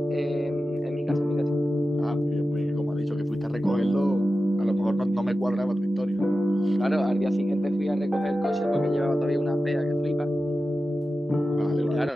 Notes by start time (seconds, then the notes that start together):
Already playing: D3 D4 F4 A4 D5
1.08 D3 D4 F4
1.13 A4
3.64 G3 D4 F4
3.68 B4
6.19 G3 D4 F4
6.23 B4
8.12 B4 G5
8.44 A4 F5
8.64 F4 D5
8.74 D3 D4 F4
8.79 A4
11.29 D3 D4 F4
11.34 A4